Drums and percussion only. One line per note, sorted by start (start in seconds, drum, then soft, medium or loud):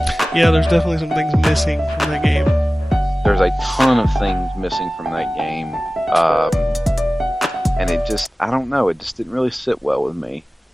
0.21 clap loud
1.45 clap medium
2.01 clap loud
3.82 clap loud
6.52 closed hi-hat medium
6.75 closed hi-hat medium
6.86 closed hi-hat soft
6.98 closed hi-hat medium
7.42 clap loud
7.42 closed hi-hat medium
7.65 closed hi-hat medium
7.88 closed hi-hat medium
8.10 closed hi-hat soft
8.18 closed hi-hat medium